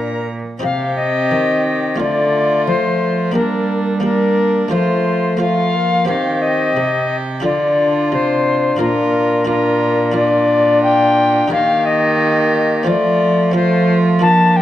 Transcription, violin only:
0, 0, Header, 1, 2, 480
1, 0, Start_track
1, 0, Tempo, 680272
1, 444, Time_signature, 4, 2, 24, 8
1, 10315, End_track
2, 0, Start_track
2, 0, Title_t, "Violin"
2, 0, Program_c, 0, 40
2, 0, Note_on_c, 0, 82, 92
2, 202, Note_off_c, 0, 82, 0
2, 445, Note_on_c, 0, 67, 57
2, 1407, Note_on_c, 0, 65, 55
2, 1418, Note_off_c, 0, 67, 0
2, 2368, Note_off_c, 0, 65, 0
2, 2372, Note_on_c, 0, 62, 61
2, 2841, Note_off_c, 0, 62, 0
2, 2850, Note_on_c, 0, 62, 63
2, 3334, Note_on_c, 0, 65, 54
2, 3345, Note_off_c, 0, 62, 0
2, 3804, Note_off_c, 0, 65, 0
2, 3809, Note_on_c, 0, 65, 56
2, 4282, Note_off_c, 0, 65, 0
2, 4297, Note_on_c, 0, 67, 59
2, 5253, Note_on_c, 0, 65, 56
2, 5264, Note_off_c, 0, 67, 0
2, 6207, Note_off_c, 0, 65, 0
2, 6211, Note_on_c, 0, 65, 62
2, 6679, Note_off_c, 0, 65, 0
2, 6691, Note_on_c, 0, 65, 64
2, 7157, Note_off_c, 0, 65, 0
2, 7168, Note_on_c, 0, 65, 61
2, 8108, Note_off_c, 0, 65, 0
2, 8126, Note_on_c, 0, 67, 66
2, 9084, Note_on_c, 0, 65, 64
2, 9095, Note_off_c, 0, 67, 0
2, 9561, Note_off_c, 0, 65, 0
2, 9565, Note_on_c, 0, 65, 67
2, 10045, Note_on_c, 0, 62, 62
2, 10056, Note_off_c, 0, 65, 0
2, 10315, Note_off_c, 0, 62, 0
2, 10315, End_track
0, 0, End_of_file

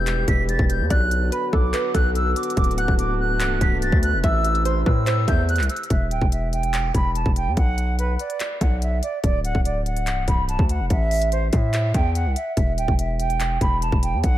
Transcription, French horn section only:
0, 0, Header, 1, 2, 480
1, 0, Start_track
1, 0, Key_signature, 1, "minor"
1, 0, Tempo, 416667
1, 1041, Time_signature, 4, 2, 24, 8
1, 16560, End_track
2, 0, Start_track
2, 0, Title_t, "French horn section"
2, 0, Program_c, 0, 60
2, 0, Note_on_c, 0, 52, 79
2, 0, Note_on_c, 0, 55, 75
2, 0, Note_on_c, 0, 59, 72
2, 0, Note_on_c, 0, 67, 87
2, 1022, Note_off_c, 0, 52, 0
2, 1022, Note_off_c, 0, 55, 0
2, 1022, Note_off_c, 0, 67, 0
2, 1041, Note_on_c, 0, 50, 82
2, 1041, Note_on_c, 0, 66, 89
2, 1042, Note_on_c, 0, 54, 75
2, 2942, Note_off_c, 0, 54, 0
2, 2962, Note_on_c, 0, 57, 75
2, 4836, Note_off_c, 0, 59, 0
2, 4843, Note_off_c, 0, 50, 0
2, 4843, Note_off_c, 0, 66, 0
2, 4880, Note_on_c, 0, 52, 74
2, 4880, Note_on_c, 0, 64, 87
2, 4881, Note_on_c, 0, 48, 84
2, 6763, Note_off_c, 0, 57, 0
2, 6781, Note_off_c, 0, 52, 0
2, 6781, Note_off_c, 0, 64, 0
2, 6782, Note_off_c, 0, 48, 0
2, 16560, End_track
0, 0, End_of_file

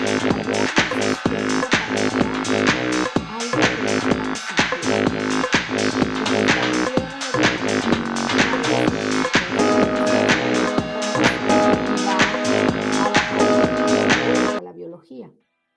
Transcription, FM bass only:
0, 0, Header, 1, 2, 480
1, 0, Start_track
1, 0, Key_signature, 5, "minor"
1, 0, Tempo, 476190
1, 1267, Time_signature, 4, 2, 24, 8
1, 14703, End_track
2, 0, Start_track
2, 0, Title_t, "FM bass"
2, 0, Program_c, 0, 39
2, 0, Note_on_c, 0, 32, 97
2, 178, Note_off_c, 0, 32, 0
2, 198, Note_on_c, 0, 32, 94
2, 289, Note_off_c, 0, 32, 0
2, 306, Note_on_c, 0, 32, 97
2, 417, Note_off_c, 0, 32, 0
2, 436, Note_on_c, 0, 32, 98
2, 657, Note_off_c, 0, 32, 0
2, 917, Note_on_c, 0, 32, 98
2, 1137, Note_off_c, 0, 32, 0
2, 1266, Note_on_c, 0, 32, 97
2, 1617, Note_off_c, 0, 32, 0
2, 1877, Note_on_c, 0, 32, 98
2, 2097, Note_off_c, 0, 32, 0
2, 2119, Note_on_c, 0, 32, 93
2, 2450, Note_off_c, 0, 32, 0
2, 2466, Note_on_c, 0, 32, 97
2, 2689, Note_off_c, 0, 32, 0
2, 2706, Note_on_c, 0, 35, 97
2, 3058, Note_off_c, 0, 35, 0
2, 3559, Note_on_c, 0, 35, 97
2, 3778, Note_off_c, 0, 35, 0
2, 3799, Note_on_c, 0, 32, 97
2, 4018, Note_off_c, 0, 32, 0
2, 4039, Note_on_c, 0, 32, 94
2, 4370, Note_off_c, 0, 32, 0
2, 4865, Note_on_c, 0, 32, 102
2, 5089, Note_off_c, 0, 32, 0
2, 5107, Note_on_c, 0, 32, 97
2, 5458, Note_off_c, 0, 32, 0
2, 5719, Note_on_c, 0, 32, 97
2, 5938, Note_off_c, 0, 32, 0
2, 5960, Note_on_c, 0, 32, 91
2, 6290, Note_off_c, 0, 32, 0
2, 6306, Note_on_c, 0, 32, 98
2, 6529, Note_off_c, 0, 32, 0
2, 6546, Note_on_c, 0, 35, 97
2, 6898, Note_off_c, 0, 35, 0
2, 7399, Note_on_c, 0, 35, 98
2, 7618, Note_off_c, 0, 35, 0
2, 7638, Note_on_c, 0, 32, 97
2, 7858, Note_off_c, 0, 32, 0
2, 7880, Note_on_c, 0, 30, 95
2, 8338, Note_off_c, 0, 30, 0
2, 8359, Note_on_c, 0, 32, 97
2, 8690, Note_off_c, 0, 32, 0
2, 8708, Note_on_c, 0, 35, 95
2, 8930, Note_off_c, 0, 35, 0
2, 8947, Note_on_c, 0, 32, 97
2, 9298, Note_off_c, 0, 32, 0
2, 9559, Note_on_c, 0, 32, 96
2, 9778, Note_off_c, 0, 32, 0
2, 9799, Note_on_c, 0, 32, 93
2, 10130, Note_off_c, 0, 32, 0
2, 10147, Note_on_c, 0, 32, 98
2, 10370, Note_off_c, 0, 32, 0
2, 10387, Note_on_c, 0, 35, 97
2, 10738, Note_off_c, 0, 35, 0
2, 11239, Note_on_c, 0, 35, 101
2, 11458, Note_off_c, 0, 35, 0
2, 11479, Note_on_c, 0, 32, 98
2, 11698, Note_off_c, 0, 32, 0
2, 11718, Note_on_c, 0, 32, 94
2, 12049, Note_off_c, 0, 32, 0
2, 12546, Note_on_c, 0, 32, 100
2, 12769, Note_off_c, 0, 32, 0
2, 12787, Note_on_c, 0, 32, 100
2, 13138, Note_off_c, 0, 32, 0
2, 13399, Note_on_c, 0, 32, 100
2, 13618, Note_off_c, 0, 32, 0
2, 13638, Note_on_c, 0, 32, 94
2, 13969, Note_off_c, 0, 32, 0
2, 13986, Note_on_c, 0, 32, 102
2, 14209, Note_off_c, 0, 32, 0
2, 14227, Note_on_c, 0, 35, 96
2, 14578, Note_off_c, 0, 35, 0
2, 14703, End_track
0, 0, End_of_file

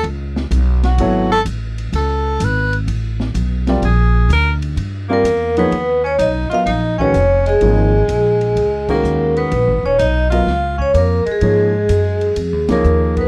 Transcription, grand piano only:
0, 0, Header, 1, 2, 480
1, 0, Start_track
1, 0, Tempo, 474308
1, 43, Time_signature, 4, 2, 24, 8
1, 13437, End_track
2, 0, Start_track
2, 0, Title_t, "Grand piano"
2, 0, Program_c, 0, 0
2, 1009, Note_on_c, 0, 54, 77
2, 1012, Note_on_c, 0, 59, 65
2, 1015, Note_on_c, 0, 69, 69
2, 1016, Note_on_c, 0, 64, 73
2, 1018, Note_on_c, 0, 73, 76
2, 1297, Note_off_c, 0, 54, 0
2, 1298, Note_off_c, 0, 59, 0
2, 1300, Note_off_c, 0, 64, 0
2, 1300, Note_off_c, 0, 69, 0
2, 1301, Note_off_c, 0, 73, 0
2, 3728, Note_on_c, 0, 60, 61
2, 3730, Note_on_c, 0, 55, 81
2, 3735, Note_on_c, 0, 65, 68
2, 3735, Note_on_c, 0, 74, 82
2, 3736, Note_on_c, 0, 70, 62
2, 3861, Note_off_c, 0, 60, 0
2, 3862, Note_off_c, 0, 55, 0
2, 3865, Note_off_c, 0, 65, 0
2, 3865, Note_off_c, 0, 70, 0
2, 3865, Note_off_c, 0, 74, 0
2, 5158, Note_on_c, 0, 55, 70
2, 5161, Note_on_c, 0, 60, 68
2, 5165, Note_on_c, 0, 65, 62
2, 5166, Note_on_c, 0, 70, 60
2, 5169, Note_on_c, 0, 74, 73
2, 5295, Note_off_c, 0, 55, 0
2, 5296, Note_off_c, 0, 60, 0
2, 5298, Note_off_c, 0, 65, 0
2, 5299, Note_off_c, 0, 70, 0
2, 5300, Note_off_c, 0, 74, 0
2, 5640, Note_on_c, 0, 53, 74
2, 5644, Note_on_c, 0, 63, 78
2, 5646, Note_on_c, 0, 58, 73
2, 5646, Note_on_c, 0, 68, 74
2, 5651, Note_on_c, 0, 73, 88
2, 5775, Note_off_c, 0, 53, 0
2, 5777, Note_off_c, 0, 63, 0
2, 5779, Note_off_c, 0, 58, 0
2, 5779, Note_off_c, 0, 68, 0
2, 5781, Note_off_c, 0, 73, 0
2, 6601, Note_on_c, 0, 54, 56
2, 6603, Note_on_c, 0, 59, 63
2, 6605, Note_on_c, 0, 65, 59
2, 6606, Note_on_c, 0, 70, 56
2, 6610, Note_on_c, 0, 75, 63
2, 6736, Note_off_c, 0, 54, 0
2, 6737, Note_off_c, 0, 59, 0
2, 6738, Note_off_c, 0, 65, 0
2, 6738, Note_off_c, 0, 70, 0
2, 6740, Note_off_c, 0, 75, 0
2, 7081, Note_on_c, 0, 51, 70
2, 7085, Note_on_c, 0, 56, 66
2, 7085, Note_on_c, 0, 61, 68
2, 7089, Note_on_c, 0, 66, 70
2, 7090, Note_on_c, 0, 71, 77
2, 7216, Note_off_c, 0, 51, 0
2, 7217, Note_off_c, 0, 56, 0
2, 7217, Note_off_c, 0, 61, 0
2, 7220, Note_off_c, 0, 66, 0
2, 7220, Note_off_c, 0, 71, 0
2, 7707, Note_on_c, 0, 53, 66
2, 7711, Note_on_c, 0, 58, 58
2, 7711, Note_on_c, 0, 63, 55
2, 7713, Note_on_c, 0, 68, 52
2, 7715, Note_on_c, 0, 73, 64
2, 8001, Note_off_c, 0, 53, 0
2, 8003, Note_off_c, 0, 58, 0
2, 8003, Note_off_c, 0, 63, 0
2, 8004, Note_off_c, 0, 68, 0
2, 8005, Note_off_c, 0, 73, 0
2, 8994, Note_on_c, 0, 56, 66
2, 8995, Note_on_c, 0, 51, 71
2, 8995, Note_on_c, 0, 61, 60
2, 8996, Note_on_c, 0, 66, 64
2, 9001, Note_on_c, 0, 70, 71
2, 9598, Note_off_c, 0, 51, 0
2, 9598, Note_off_c, 0, 56, 0
2, 9598, Note_off_c, 0, 61, 0
2, 9599, Note_off_c, 0, 66, 0
2, 9602, Note_off_c, 0, 70, 0
2, 10439, Note_on_c, 0, 54, 60
2, 10443, Note_on_c, 0, 59, 60
2, 10443, Note_on_c, 0, 65, 58
2, 10447, Note_on_c, 0, 70, 61
2, 10451, Note_on_c, 0, 75, 74
2, 10577, Note_off_c, 0, 54, 0
2, 10579, Note_off_c, 0, 59, 0
2, 10579, Note_off_c, 0, 65, 0
2, 10581, Note_off_c, 0, 70, 0
2, 10582, Note_off_c, 0, 75, 0
2, 11556, Note_on_c, 0, 53, 66
2, 11558, Note_on_c, 0, 58, 48
2, 11559, Note_on_c, 0, 63, 49
2, 11563, Note_on_c, 0, 68, 56
2, 11563, Note_on_c, 0, 73, 70
2, 11849, Note_off_c, 0, 53, 0
2, 11850, Note_off_c, 0, 58, 0
2, 11850, Note_off_c, 0, 63, 0
2, 11852, Note_off_c, 0, 68, 0
2, 11852, Note_off_c, 0, 73, 0
2, 12852, Note_on_c, 0, 58, 65
2, 12853, Note_on_c, 0, 53, 69
2, 12855, Note_on_c, 0, 63, 64
2, 12859, Note_on_c, 0, 68, 67
2, 12861, Note_on_c, 0, 73, 75
2, 13437, Note_off_c, 0, 53, 0
2, 13437, Note_off_c, 0, 58, 0
2, 13437, Note_off_c, 0, 63, 0
2, 13437, Note_off_c, 0, 68, 0
2, 13437, Note_off_c, 0, 73, 0
2, 13437, End_track
0, 0, End_of_file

